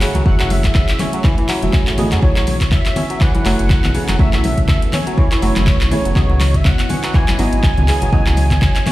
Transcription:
Already playing: synth stab A3 F#4 E5, analog synth pad A3 E4 G#4 C#5, kora C#4, analog synth lead F#5
0.01 kora C#3, clap, open hi-hat, high conga
0.15 analog synth bass C#2, kora F#3, closed hi-hat, muted conga, high conga
0.26 analog synth bass F#1, kora F#3, synth stab A3 F#4 E5, analog synth lead F#5, kick
0.40 kora F#3, clap, closed hi-hat, muted conga
0.50 analog synth lead E5, open hi-hat, high conga
0.64 kick, clap, closed hi-hat, muted conga
0.75 analog synth lead E5, kick, clap
0.89 clap, closed hi-hat
0.99 kora C#4, clap, open hi-hat, muted conga, high conga, low conga
1.13 kora F#3, closed hi-hat
1.24 kora E3, kick, clap, muted conga
1.38 kora E3, closed hi-hat
1.49 kora F#3, clap, open hi-hat, muted conga
1.63 analog synth bass E1, synth stab A3 F#4 E5, closed hi-hat, high conga
1.73 synth stab A3 F#4 G#5, kick, clap
1.87 analog synth bass A1, clap, closed hi-hat, muted conga
1.98 kora C#3, synth stab A3 F#4 D#5, open hi-hat, high conga, low conga
2.12 analog synth bass F#2, kora F#3, clap, closed hi-hat, muted conga
2.22 analog synth bass B1, kora F#3, synth stab A3 E4 C#5, analog synth pad B3 A4, analog synth lead C#5, kick
2.36 kora F#3, clap, muted conga
2.47 open hi-hat, high conga
2.61 kick, clap, closed hi-hat, muted conga
2.72 analog synth lead E5, kick, clap
2.86 clap, closed hi-hat
2.96 kora C#4, open hi-hat, muted conga, high conga, low conga
3.10 kora F#3, closed hi-hat
3.20 kora E3, analog synth lead F#5, kick, clap, muted conga
3.35 kora E3, closed hi-hat, high conga
3.46 analog synth bass F#1, kora F#3, synth stab A3 E4 C#5, clap, open hi-hat, muted conga
3.59 analog synth bass F#1, closed hi-hat
3.70 kick, clap
3.84 analog synth bass B1, clap, closed hi-hat, muted conga, low conga
3.95 kora C#3, open hi-hat, high conga
4.08 analog synth bass F#1, kora F#3, clap, closed hi-hat, muted conga, high conga
4.19 analog synth bass B1, kora F#3, synth stab A3 E4 C#5, analog synth pad E5, analog synth lead E5, kick
4.33 kora F#3, clap, muted conga
4.44 open hi-hat, high conga
4.58 kick, closed hi-hat, muted conga
4.68 analog synth lead E5, kick, clap
4.82 closed hi-hat
4.93 kora C#4, analog synth lead C#5, clap, open hi-hat, muted conga, high conga, low conga
5.07 kora F#3, closed hi-hat
5.18 kora E3, kick, muted conga
5.32 kora E3, clap, closed hi-hat
5.42 analog synth bass F#1, kora F#3, synth stab A3 E4 C#5, open hi-hat, muted conga
5.56 analog synth bass F#1, clap, closed hi-hat, high conga
5.67 kick, clap
5.81 analog synth bass B1, clap, closed hi-hat, muted conga
5.91 kora C#3, synth stab A3 E4 C#5, analog synth lead C#5, open hi-hat, high conga, low conga
6.05 analog synth bass F#1, kora F#3, closed hi-hat, muted conga
6.16 analog synth bass C#2, kora F#3, synth stab B3 E4 D#5, analog synth pad E4 C#5 D#5, kick, clap
6.30 kora F#3, muted conga
6.40 clap, open hi-hat, high conga
6.54 analog synth lead E5, kick, closed hi-hat, muted conga
6.65 analog synth lead F#5, kick, clap
6.79 clap, closed hi-hat
6.89 kora C#4, open hi-hat, muted conga, high conga, low conga
7.03 kora F#3, clap, closed hi-hat
7.14 kora E3, analog synth lead G#5, kick, clap, muted conga
7.28 kora E3, clap, closed hi-hat, high conga
7.39 analog synth bass G#1, kora F#3, synth stab B3 E4 D#5, open hi-hat, muted conga
7.53 analog synth bass G#1, closed hi-hat
7.63 kick, clap
7.77 analog synth bass C#2, closed hi-hat, muted conga, low conga
7.88 kora C#3, clap, open hi-hat, high conga
8.02 analog synth bass G#1, kora F#3, closed hi-hat, muted conga, high conga
8.13 analog synth bass C#2, kora F#3, synth stab B3 E4 D#5, kick
8.26 kora F#3, clap, muted conga
8.37 open hi-hat, high conga
8.51 kick, clap, closed hi-hat, muted conga, low conga
8.62 kick, clap
8.76 clap, closed hi-hat
8.86 kora C#4, clap, open hi-hat, muted conga, high conga, low conga

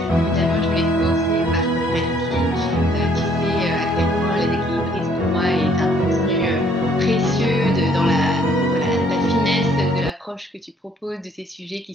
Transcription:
Already playing: grand piano F#2 B3 D#4 B4, cello section F#4, flute F#5
0.09 grand piano E2, double bass section E2, french horn section E3, viola section E3 B3, clarinet G#3, cello section E4, violin section E5 G#5, flute E5
0.31 grand piano B2
0.53 double bass section E2, viola section E3 B3, grand piano B3
0.76 grand piano E4
1.00 double bass section E2, viola section E3 B3, grand piano B4
1.21 grand piano E4
1.45 double bass section E2, viola section E3 B3, french horn section B3, clarinet E4, grand piano B4, cello section B4, flute B5, violin section B5
1.67 grand piano B3
1.88 double bass section E2, grand piano B2, viola section E3 B3
2.10 grand piano B3
2.30 double bass section E2, grand piano B2, viola section E3 B3, french horn section A#3, clarinet C#4, cello section A#4, flute A#5, violin section A#5
2.51 french horn section F#3, clarinet A#3, grand piano B3, cello section F#4, flute F#5, violin section F#5
2.72 grand piano E2, double bass section E2, viola section E3 B3, french horn section G#3, clarinet B3, cello section G#4, violin section E5 G#5, flute G#5
2.95 grand piano B2
3.15 double bass section E2, viola section E3 B3, grand piano B3
3.35 grand piano E4
3.56 double bass section E2, viola section E3 B3, grand piano B4
3.77 grand piano E4
3.96 double bass section E2, viola section E3 B3, grand piano B4, violin section C#5
4.18 grand piano B3
4.37 double bass section E2, grand piano B2, viola section E3 B3, violin section B4
4.59 grand piano B3
4.78 double bass section E2, grand piano B2, viola section E3 B3, violin section C#5
4.99 french horn section E3, clarinet G#3, grand piano B3, cello section E4, flute E5, violin section E5
5.18 grand piano F#2, double bass section F#2, viola section E3 A#3, french horn section F#3, clarinet A#3, cello section F#4, flute F#5, violin section F#5
5.40 grand piano C#3
5.59 double bass section F#2, viola section E3 A#3, grand piano F#3
5.80 grand piano E4
6.00 double bass section F#2, french horn section E3, viola section E3 A#3, clarinet G#3, cello section E4, grand piano A#4, violin section E5, flute E5
6.19 grand piano F#4
6.40 double bass section F#2, viola section E3 A#3, french horn section F#3, clarinet A#3, cello section F#4, grand piano A#4, flute F#5, violin section F#5
6.61 grand piano F#3
6.81 double bass section F#2, grand piano C#3, viola section E3 A#3
7.02 grand piano F#3
7.22 double bass section F#2, grand piano C#3, viola section E3 A#3, french horn section G#3, clarinet B3, cello section G#4, flute G#5, violin section G#5
7.43 grand piano F#3, french horn section B3, clarinet D#4, cello section B4, flute B5, violin section B5
7.62 grand piano F#2, double bass section F#2, viola section E3 A#3, french horn section A#3, clarinet C#4, cello section A#4, violin section D#5 A#5, flute A#5
7.83 grand piano C#3
8.04 double bass section F#2, viola section E3 A#3, grand piano F#3
8.24 grand piano E4
8.43 double bass section F#2, viola section E3 A#3, french horn section B3, clarinet D#4, grand piano A#4, cello section B4, flute B5, violin section B5
8.62 grand piano F#4
8.82 double bass section F#2, viola section E3 A#3, french horn section A#3, clarinet C#4, grand piano A#4, cello section A#4, violin section C#5 A#5, flute A#5
9.02 grand piano F#3
9.21 double bass section F#2, grand piano C#3, viola section E3 A#3
9.41 grand piano F#3
9.62 double bass section F#2, grand piano C#3, viola section E3 A#3
9.83 grand piano F#3
10.04 grand piano B1, double bass section B1, viola section D#3 B3, french horn section G#3, clarinet B3, cello section G#4, violin section B4 G#5, flute G#5

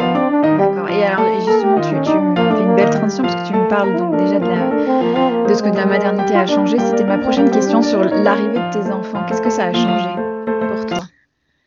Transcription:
0.00 grand piano F3 F4 F5, trombone B3
0.15 trombone C4, grand piano D4 D5 D6
0.30 trombone D4
0.43 grand piano D#3 D#4 D#5, trombone D#4
0.58 grand piano G3 G4 G5, trombone G3
0.88 grand piano F3 F4 F5
1.18 grand piano A3 A4 A5
1.47 grand piano A#3 A#4 A#5, trombone A4
1.62 trombone G4
1.76 grand piano D#3 D#4 D#5, trombone F4
1.92 trombone C#4
2.06 grand piano D4 D5 D6, trombone D#4
2.22 trombone D4
2.36 grand piano F3 F4 F5, trombone A#3
2.50 trombone A3, grand piano D4 D5 D6
2.66 trombone A#3
2.81 grand piano D#3 D#4 D#5
2.95 grand piano G3 G4 G5
3.23 grand piano F3 F4 F5
3.53 grand piano A3 A4 A5
3.83 grand piano A#3 A#4 A#5
3.94 trombone E4
3.98 trombone F4
4.12 grand piano A3 A4 A#4, trombone D4
4.41 grand piano F3 F4 F5, trombone A#3
4.55 grand piano A3 A4 A#4, trombone C4
4.71 grand piano A3 A4 A#4, trombone D4
4.87 trombone C4
5.00 grand piano F3 F4 F5, trombone A#3
5.15 grand piano F3 F4 F5, trombone C4
5.31 trombone A#3
5.45 grand piano G#3 G#4 C5
5.60 trombone G#3
5.75 trombone G3, grand piano G#3 G#4 A#4
5.90 grand piano G#3 G#4 A#4, trombone G#3
6.18 grand piano G3 G4 G5
6.35 trombone F4
6.48 grand piano A#3 A#4 D5, trombone D4
6.78 grand piano G3 G4 G5, trombone A#3
6.92 grand piano A#3 A#4 D5
7.08 grand piano A#3 A#4 D5, trombone D4
7.23 trombone C4
7.37 grand piano G3 G4 G5, trombone A#3
7.52 grand piano G3 G4 G5, trombone C4
7.67 trombone D4
7.82 grand piano A#3 A#4 D5
7.96 trombone E4
8.11 grand piano A#3 A#4 C#5, trombone D#4
8.25 grand piano A#3 A#4 C#5, trombone C#4
8.56 grand piano F3 F4 F5
8.85 grand piano A3 A4 C5
9.15 grand piano F3 F4 F5
9.30 grand piano A3 A4 C5
9.45 grand piano A3 A4 C5
9.74 grand piano F3 F4 F5
9.88 grand piano F3 F4 F5
10.17 grand piano A3 A4 C5
10.47 grand piano A3 A4 C5
10.61 grand piano A3 A4 C5
10.91 grand piano F3 F4 F5

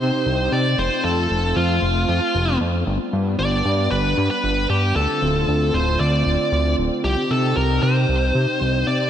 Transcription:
Already playing: analog synth pad C3 C4 D#4 G4, lead electric guitar C5
0.00 analog synth bass C3
0.26 analog synth bass C2
0.52 analog synth bass C3, lead electric guitar D5
0.78 analog synth bass F1, analog synth pad A3 F4, lead electric guitar C5
1.04 analog synth bass F2, lead electric guitar A4
1.30 analog synth bass F1
1.56 analog synth bass F2, lead electric guitar F4
1.82 analog synth bass F1
2.09 analog synth bass F2
2.35 analog synth bass F1
2.61 analog synth bass F2
2.87 analog synth bass G1, analog synth pad G3 B3 D4
3.13 analog synth bass G2
3.39 analog synth bass G1, lead electric guitar D5
3.65 analog synth bass G2
3.91 analog synth bass G1, lead electric guitar B4
4.18 analog synth bass G2
4.31 lead electric guitar B4
4.44 analog synth bass G1
4.70 analog synth bass G2, lead electric guitar G4
4.96 analog synth bass D2, analog synth pad D3 A3 C4 F4, lead electric guitar A4
5.22 analog synth bass D1
5.48 analog synth bass D2
5.74 analog synth bass D1, lead electric guitar C5
6.00 analog synth bass D2, lead electric guitar D5
6.26 analog synth bass D1
6.52 analog synth bass D2
6.78 analog synth bass D1
7.04 analog synth bass C2, analog synth pad C3 D#4 G4, lead electric guitar G4
7.31 analog synth bass C3, lead electric guitar A4
7.57 analog synth bass C2, lead electric guitar A#4
7.83 analog synth bass C3, lead electric guitar C5
8.09 analog synth bass C2
8.35 analog synth bass C3
8.61 analog synth bass C2
8.87 analog synth bass C3, lead electric guitar D5

